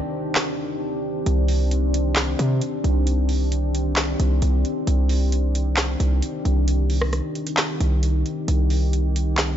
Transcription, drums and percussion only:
0, 0, Header, 1, 2, 480
1, 0, Start_track
1, 0, Key_signature, -3, "minor"
1, 0, Tempo, 451128
1, 1344, Time_signature, 4, 2, 24, 8
1, 10179, End_track
2, 0, Start_track
2, 0, Title_t, "Drums"
2, 376, Note_on_c, 9, 39, 91
2, 383, Note_on_c, 9, 38, 115
2, 483, Note_off_c, 9, 39, 0
2, 490, Note_off_c, 9, 38, 0
2, 1345, Note_on_c, 9, 42, 88
2, 1451, Note_off_c, 9, 42, 0
2, 1579, Note_on_c, 9, 46, 70
2, 1686, Note_off_c, 9, 46, 0
2, 1824, Note_on_c, 9, 42, 76
2, 1930, Note_off_c, 9, 42, 0
2, 2066, Note_on_c, 9, 42, 92
2, 2173, Note_off_c, 9, 42, 0
2, 2296, Note_on_c, 9, 39, 96
2, 2300, Note_on_c, 9, 42, 85
2, 2303, Note_on_c, 9, 38, 119
2, 2403, Note_off_c, 9, 39, 0
2, 2406, Note_off_c, 9, 42, 0
2, 2410, Note_off_c, 9, 38, 0
2, 2545, Note_on_c, 9, 42, 85
2, 2651, Note_off_c, 9, 42, 0
2, 2782, Note_on_c, 9, 42, 87
2, 2889, Note_off_c, 9, 42, 0
2, 3025, Note_on_c, 9, 42, 56
2, 3132, Note_off_c, 9, 42, 0
2, 3264, Note_on_c, 9, 42, 90
2, 3371, Note_off_c, 9, 42, 0
2, 3499, Note_on_c, 9, 46, 71
2, 3606, Note_off_c, 9, 46, 0
2, 3744, Note_on_c, 9, 42, 73
2, 3850, Note_off_c, 9, 42, 0
2, 3986, Note_on_c, 9, 42, 84
2, 4093, Note_off_c, 9, 42, 0
2, 4216, Note_on_c, 9, 39, 97
2, 4220, Note_on_c, 9, 42, 85
2, 4224, Note_on_c, 9, 38, 118
2, 4323, Note_off_c, 9, 39, 0
2, 4327, Note_off_c, 9, 42, 0
2, 4330, Note_off_c, 9, 38, 0
2, 4465, Note_on_c, 9, 42, 78
2, 4571, Note_off_c, 9, 42, 0
2, 4703, Note_on_c, 9, 42, 84
2, 4809, Note_off_c, 9, 42, 0
2, 4946, Note_on_c, 9, 42, 59
2, 5053, Note_off_c, 9, 42, 0
2, 5185, Note_on_c, 9, 42, 86
2, 5291, Note_off_c, 9, 42, 0
2, 5419, Note_on_c, 9, 46, 70
2, 5526, Note_off_c, 9, 46, 0
2, 5664, Note_on_c, 9, 42, 76
2, 5770, Note_off_c, 9, 42, 0
2, 5906, Note_on_c, 9, 42, 88
2, 6012, Note_off_c, 9, 42, 0
2, 6137, Note_on_c, 9, 39, 93
2, 6140, Note_on_c, 9, 42, 86
2, 6144, Note_on_c, 9, 38, 115
2, 6243, Note_off_c, 9, 39, 0
2, 6247, Note_off_c, 9, 42, 0
2, 6250, Note_off_c, 9, 38, 0
2, 6385, Note_on_c, 9, 42, 84
2, 6492, Note_off_c, 9, 42, 0
2, 6623, Note_on_c, 9, 42, 87
2, 6729, Note_off_c, 9, 42, 0
2, 6866, Note_on_c, 9, 42, 56
2, 6973, Note_off_c, 9, 42, 0
2, 7105, Note_on_c, 9, 42, 87
2, 7211, Note_off_c, 9, 42, 0
2, 7339, Note_on_c, 9, 46, 69
2, 7446, Note_off_c, 9, 46, 0
2, 7464, Note_on_c, 9, 37, 105
2, 7571, Note_off_c, 9, 37, 0
2, 7584, Note_on_c, 9, 42, 76
2, 7585, Note_on_c, 9, 37, 64
2, 7690, Note_off_c, 9, 42, 0
2, 7691, Note_off_c, 9, 37, 0
2, 7824, Note_on_c, 9, 42, 50
2, 7930, Note_off_c, 9, 42, 0
2, 7944, Note_on_c, 9, 42, 87
2, 8050, Note_off_c, 9, 42, 0
2, 8056, Note_on_c, 9, 39, 95
2, 8060, Note_on_c, 9, 42, 82
2, 8063, Note_on_c, 9, 38, 120
2, 8162, Note_off_c, 9, 39, 0
2, 8166, Note_off_c, 9, 42, 0
2, 8169, Note_off_c, 9, 38, 0
2, 8305, Note_on_c, 9, 42, 77
2, 8411, Note_off_c, 9, 42, 0
2, 8542, Note_on_c, 9, 42, 87
2, 8649, Note_off_c, 9, 42, 0
2, 8786, Note_on_c, 9, 42, 60
2, 8892, Note_off_c, 9, 42, 0
2, 9025, Note_on_c, 9, 42, 87
2, 9131, Note_off_c, 9, 42, 0
2, 9259, Note_on_c, 9, 46, 70
2, 9366, Note_off_c, 9, 46, 0
2, 9504, Note_on_c, 9, 42, 75
2, 9610, Note_off_c, 9, 42, 0
2, 9746, Note_on_c, 9, 42, 87
2, 9852, Note_off_c, 9, 42, 0
2, 9976, Note_on_c, 9, 39, 95
2, 9980, Note_on_c, 9, 42, 84
2, 9983, Note_on_c, 9, 38, 116
2, 10082, Note_off_c, 9, 39, 0
2, 10086, Note_off_c, 9, 42, 0
2, 10089, Note_off_c, 9, 38, 0
2, 10179, End_track
0, 0, End_of_file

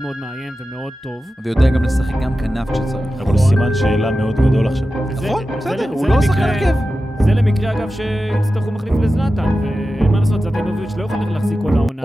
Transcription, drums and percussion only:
0, 0, Header, 1, 2, 480
1, 0, Start_track
1, 0, Key_signature, -3, "minor"
1, 0, Tempo, 575264
1, 1314, Time_signature, 5, 2, 24, 8
1, 2260, Tempo, 560224
1, 10125, End_track
2, 0, Start_track
2, 0, Title_t, "Taiko and cinematic ensemble drums"
2, 1311, Note_on_c, 9, 41, 71
2, 1395, Note_off_c, 9, 41, 0
2, 2737, Note_on_c, 9, 41, 66
2, 2823, Note_off_c, 9, 41, 0
2, 3218, Note_on_c, 9, 41, 60
2, 3304, Note_off_c, 9, 41, 0
2, 3697, Note_on_c, 9, 41, 75
2, 3783, Note_off_c, 9, 41, 0
2, 5149, Note_on_c, 9, 41, 62
2, 5235, Note_off_c, 9, 41, 0
2, 5635, Note_on_c, 9, 41, 60
2, 5720, Note_off_c, 9, 41, 0
2, 6111, Note_on_c, 9, 41, 69
2, 6197, Note_off_c, 9, 41, 0
2, 7560, Note_on_c, 9, 41, 65
2, 7646, Note_off_c, 9, 41, 0
2, 8040, Note_on_c, 9, 41, 61
2, 8126, Note_off_c, 9, 41, 0
2, 8515, Note_on_c, 9, 41, 77
2, 8600, Note_off_c, 9, 41, 0
2, 9942, Note_on_c, 9, 41, 64
2, 10028, Note_off_c, 9, 41, 0
2, 10125, End_track
0, 0, End_of_file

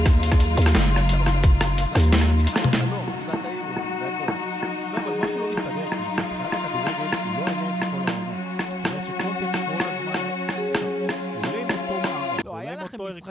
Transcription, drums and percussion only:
0, 0, Header, 1, 2, 480
1, 0, Start_track
1, 0, Key_signature, -6, "minor"
1, 0, Tempo, 344828
1, 78, Time_signature, 4, 2, 24, 8
1, 17287, End_track
2, 0, Start_track
2, 0, Title_t, "Drums"
2, 78, Note_on_c, 9, 36, 119
2, 81, Note_on_c, 9, 37, 58
2, 81, Note_on_c, 9, 42, 83
2, 218, Note_off_c, 9, 36, 0
2, 220, Note_off_c, 9, 37, 0
2, 220, Note_off_c, 9, 42, 0
2, 321, Note_on_c, 9, 42, 66
2, 439, Note_on_c, 9, 36, 108
2, 442, Note_on_c, 9, 37, 57
2, 460, Note_off_c, 9, 42, 0
2, 559, Note_on_c, 9, 42, 79
2, 578, Note_off_c, 9, 36, 0
2, 581, Note_off_c, 9, 37, 0
2, 698, Note_off_c, 9, 42, 0
2, 800, Note_on_c, 9, 42, 52
2, 859, Note_off_c, 9, 42, 0
2, 859, Note_on_c, 9, 42, 64
2, 921, Note_on_c, 9, 37, 82
2, 998, Note_off_c, 9, 42, 0
2, 1039, Note_on_c, 9, 38, 117
2, 1039, Note_on_c, 9, 42, 80
2, 1060, Note_off_c, 9, 37, 0
2, 1178, Note_off_c, 9, 38, 0
2, 1178, Note_off_c, 9, 42, 0
2, 1340, Note_on_c, 9, 37, 55
2, 1479, Note_off_c, 9, 37, 0
2, 1520, Note_on_c, 9, 42, 82
2, 1659, Note_off_c, 9, 42, 0
2, 1759, Note_on_c, 9, 37, 58
2, 1898, Note_off_c, 9, 37, 0
2, 1998, Note_on_c, 9, 36, 120
2, 1998, Note_on_c, 9, 42, 84
2, 2137, Note_off_c, 9, 36, 0
2, 2137, Note_off_c, 9, 42, 0
2, 2239, Note_on_c, 9, 37, 86
2, 2239, Note_on_c, 9, 42, 71
2, 2378, Note_off_c, 9, 37, 0
2, 2378, Note_off_c, 9, 42, 0
2, 2479, Note_on_c, 9, 42, 81
2, 2618, Note_off_c, 9, 42, 0
2, 2721, Note_on_c, 9, 37, 58
2, 2721, Note_on_c, 9, 42, 53
2, 2780, Note_off_c, 9, 42, 0
2, 2780, Note_on_c, 9, 42, 67
2, 2860, Note_off_c, 9, 37, 0
2, 2919, Note_off_c, 9, 42, 0
2, 2958, Note_on_c, 9, 38, 113
2, 2958, Note_on_c, 9, 42, 79
2, 3080, Note_on_c, 9, 37, 56
2, 3097, Note_off_c, 9, 38, 0
2, 3097, Note_off_c, 9, 42, 0
2, 3220, Note_off_c, 9, 37, 0
2, 3439, Note_on_c, 9, 42, 84
2, 3560, Note_on_c, 9, 37, 85
2, 3560, Note_on_c, 9, 38, 37
2, 3578, Note_off_c, 9, 42, 0
2, 3680, Note_on_c, 9, 48, 65
2, 3699, Note_off_c, 9, 37, 0
2, 3699, Note_off_c, 9, 38, 0
2, 3801, Note_on_c, 9, 38, 73
2, 3819, Note_off_c, 9, 48, 0
2, 3940, Note_off_c, 9, 38, 0
2, 4281, Note_on_c, 9, 37, 50
2, 4420, Note_off_c, 9, 37, 0
2, 4640, Note_on_c, 9, 37, 78
2, 4779, Note_off_c, 9, 37, 0
2, 5241, Note_on_c, 9, 37, 49
2, 5380, Note_off_c, 9, 37, 0
2, 5960, Note_on_c, 9, 37, 74
2, 6099, Note_off_c, 9, 37, 0
2, 6439, Note_on_c, 9, 37, 46
2, 6579, Note_off_c, 9, 37, 0
2, 6920, Note_on_c, 9, 37, 48
2, 7059, Note_off_c, 9, 37, 0
2, 7279, Note_on_c, 9, 37, 75
2, 7418, Note_off_c, 9, 37, 0
2, 7759, Note_on_c, 9, 37, 50
2, 7898, Note_off_c, 9, 37, 0
2, 8238, Note_on_c, 9, 37, 46
2, 8377, Note_off_c, 9, 37, 0
2, 8600, Note_on_c, 9, 37, 72
2, 8739, Note_off_c, 9, 37, 0
2, 9080, Note_on_c, 9, 37, 47
2, 9219, Note_off_c, 9, 37, 0
2, 9559, Note_on_c, 9, 37, 48
2, 9698, Note_off_c, 9, 37, 0
2, 9918, Note_on_c, 9, 37, 72
2, 10057, Note_off_c, 9, 37, 0
2, 10398, Note_on_c, 9, 37, 47
2, 10537, Note_off_c, 9, 37, 0
2, 10880, Note_on_c, 9, 37, 47
2, 11019, Note_off_c, 9, 37, 0
2, 11239, Note_on_c, 9, 37, 69
2, 11378, Note_off_c, 9, 37, 0
2, 11960, Note_on_c, 9, 37, 49
2, 12100, Note_off_c, 9, 37, 0
2, 12320, Note_on_c, 9, 37, 72
2, 12459, Note_off_c, 9, 37, 0
2, 12799, Note_on_c, 9, 37, 46
2, 12939, Note_off_c, 9, 37, 0
2, 13279, Note_on_c, 9, 37, 50
2, 13418, Note_off_c, 9, 37, 0
2, 13640, Note_on_c, 9, 37, 74
2, 13779, Note_off_c, 9, 37, 0
2, 14120, Note_on_c, 9, 37, 48
2, 14259, Note_off_c, 9, 37, 0
2, 14599, Note_on_c, 9, 37, 48
2, 14738, Note_off_c, 9, 37, 0
2, 14958, Note_on_c, 9, 37, 79
2, 15097, Note_off_c, 9, 37, 0
2, 15437, Note_on_c, 9, 37, 53
2, 15576, Note_off_c, 9, 37, 0
2, 15918, Note_on_c, 9, 37, 50
2, 16057, Note_off_c, 9, 37, 0
2, 16278, Note_on_c, 9, 37, 78
2, 16417, Note_off_c, 9, 37, 0
2, 16761, Note_on_c, 9, 37, 50
2, 16900, Note_off_c, 9, 37, 0
2, 17241, Note_on_c, 9, 37, 51
2, 17287, Note_off_c, 9, 37, 0
2, 17287, End_track
0, 0, End_of_file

